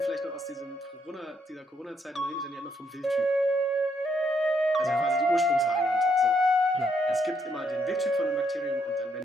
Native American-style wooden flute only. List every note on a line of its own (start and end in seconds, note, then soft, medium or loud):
0.00 0.58 C#5 medium
3.04 4.07 C#5 medium
4.05 4.88 D#5 medium
4.87 5.77 F5 medium
5.75 5.82 G#5 medium
5.81 6.80 F#5 loud
6.80 6.88 F5 medium
6.87 7.37 D#5 medium
7.56 7.65 D#5 soft
7.64 9.23 C#5 medium